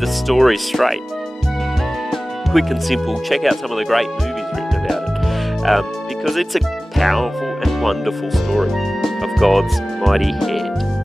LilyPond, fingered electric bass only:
\new Staff \with { instrumentName = "Fingered electric bass" } { \clef bass \time 4/4 \key e \major \tempo 4 = 87 b,,8. r4 r16 cis,8 b,,16 r8. e,8~ | e,8. r2 fis,,16 r16 gis,,16 a,,8~ | a,,8 r4. d,8 r8 d,8 r8 | \key g \minor g,,4 r8 a,,8 r8 d,8 r8 g,,8 | }